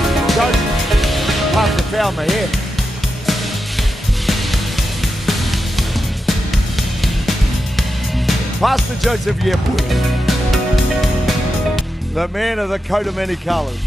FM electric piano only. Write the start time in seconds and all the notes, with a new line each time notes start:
Already playing: C#3 C#4 D#4 F4 G#4 D#5
0.03 C#4 D#4 F4 G#4 F5
0.15 C#4 D#4 F4 G#4 A#4
0.23 B4
1.03 C#4 D#4 F4 G#4 D#5
1.41 C#4 D#4 F4 G#4 D#5
9.78 B2 C#4 F#4 B4 D#5
10.28 C#4 F#4 B4 F#5
10.53 C#4 F#4 B4 D#5
11.53 G#2 B3 D#4 G#4 D#5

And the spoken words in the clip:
Joseph. Pastor Fowl, my head. Pastor Joseph Yepwi. The man of the coat of many colors.